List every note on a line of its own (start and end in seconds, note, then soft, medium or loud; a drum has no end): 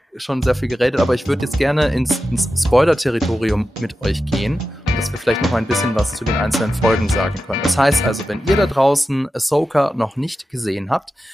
0.42 0.67 G1 medium
0.42 kick medium
0.42 closed hi-hat medium
0.42 muted conga soft
0.70 closed hi-hat medium
0.70 muted conga soft
0.84 muted fingered electric bass stroke soft
0.97 1.10 F2 medium
0.97 snare medium
0.97 closed hi-hat medium
0.97 high conga medium
1.25 1.39 G2 loud
1.25 closed hi-hat medium
1.40 low conga medium
1.53 kick loud
1.53 closed hi-hat loud
1.53 muted conga medium
1.68 muted fingered electric bass stroke soft
1.81 2.07 D2 medium
1.81 kick medium
1.81 closed hi-hat medium
1.81 muted conga soft
2.09 snare loud
2.09 closed hi-hat medium
2.09 high conga medium
2.23 2.36 B1 medium
2.38 2.50 G1 medium
2.38 closed hi-hat medium
2.38 high conga medium
2.51 2.65 F1 medium
2.65 2.90 G1 loud
2.65 kick loud
2.65 closed hi-hat medium
2.65 muted conga medium
2.93 closed hi-hat medium
2.93 muted conga soft
3.07 muted fingered electric bass stroke soft
3.20 3.34 F2 medium
3.20 snare medium
3.20 closed hi-hat medium
3.20 high conga medium
3.49 3.61 G2 loud
3.49 kick medium
3.49 closed hi-hat medium
3.76 closed hi-hat medium
3.76 muted conga soft
3.90 muted fingered electric bass stroke soft
4.03 4.29 D2 medium
4.03 kick medium
4.03 closed hi-hat medium
4.03 muted conga soft
4.32 4.57 B1 medium
4.32 snare loud
4.32 closed hi-hat medium
4.32 high conga medium
4.60 closed hi-hat medium
4.60 high conga medium
4.86 5.13 G1 medium
4.86 5.02 B3 medium
4.86 5.03 F4 medium
4.86 5.03 A#4 medium
4.86 5.03 D5 medium
4.86 kick loud
4.86 closed hi-hat medium
4.86 muted conga soft
5.15 muted clean electric guitar stroke soft
5.15 closed hi-hat medium
5.29 5.42 B3 medium
5.29 5.42 F4 medium
5.29 5.41 A#4 medium
5.29 5.41 D5 medium
5.29 muted fingered electric bass stroke soft
5.42 5.55 F2 medium
5.42 muted clean electric guitar stroke soft
5.42 snare loud
5.42 clap medium
5.42 closed hi-hat medium
5.42 high conga medium
5.57 muted clean electric guitar stroke soft
5.70 5.83 G2 loud
5.70 5.86 B3 medium
5.70 5.89 D4 medium
5.70 5.86 F4 medium
5.70 5.85 A#4 medium
5.70 5.88 B4 loud
5.70 5.89 D5 loud
5.70 5.84 D5 medium
5.70 closed hi-hat medium
5.86 muted clean electric guitar stroke soft
5.99 kick loud
5.99 closed hi-hat medium
5.99 muted conga medium
6.12 muted fingered electric bass stroke soft
6.12 muted clean electric guitar stroke soft
6.26 6.51 D2 medium
6.26 6.42 B3 medium
6.26 6.41 F4 medium
6.26 6.41 A#4 medium
6.26 6.41 E5 loud
6.26 kick medium
6.26 closed hi-hat medium
6.26 muted conga medium
6.41 muted clean electric guitar stroke soft
6.53 muted clean electric guitar stroke soft
6.53 snare loud
6.53 clap loud
6.53 closed hi-hat medium
6.53 high conga medium
6.68 6.80 B1 medium
6.68 muted clean electric guitar stroke soft
6.81 6.94 G1 medium
6.81 6.97 B3 medium
6.81 6.97 F4 medium
6.81 6.97 A#4 medium
6.81 6.96 D5 medium
6.81 open hi-hat medium
6.81 high conga medium
6.95 7.08 F1 medium
6.95 muted clean electric guitar stroke soft
7.09 7.34 G1 loud
7.09 7.25 B3 medium
7.09 7.26 F4 medium
7.09 7.25 A#4 medium
7.09 kick loud
7.09 closed hi-hat medium
7.09 muted conga soft
7.13 7.26 D5 medium
7.36 muted clean electric guitar stroke soft
7.36 closed hi-hat medium
7.50 7.64 B3 soft
7.50 7.64 F4 soft
7.50 7.64 A#4 medium
7.50 7.63 D5 medium
7.50 muted fingered electric bass stroke soft
7.64 7.77 F2 medium
7.64 muted clean electric guitar stroke medium
7.64 snare loud
7.64 clap medium
7.64 closed hi-hat medium
7.64 high conga medium
7.80 muted clean electric guitar stroke soft
7.91 8.04 G2 loud
7.91 8.07 B3 medium
7.91 8.07 F4 medium
7.91 8.06 A#4 medium
7.91 8.05 D5 medium
7.91 kick loud
7.91 closed hi-hat medium
8.05 muted clean electric guitar stroke soft
8.05 low conga medium
8.19 muted clean electric guitar stroke soft
8.19 closed hi-hat loud
8.19 muted conga soft
8.33 muted fingered electric bass stroke soft
8.33 muted clean electric guitar stroke soft
8.47 8.71 D2 medium
8.47 8.63 B3 medium
8.47 8.62 F4 medium
8.47 8.61 A#4 medium
8.47 8.61 E5 medium
8.47 kick medium
8.47 closed hi-hat medium
8.47 muted conga medium
8.62 muted clean electric guitar stroke soft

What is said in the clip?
schon sehr viel geredet, aber ich würde jetzt gerne ins, ins Spoiler-Territorium mit euch gehen und dass wir vielleicht noch mal ein bisschen was zu den einzelnen Folgen sagen können. Das heißt also, wenn ihr da draußen Ahsoka noch nicht gesehen habt,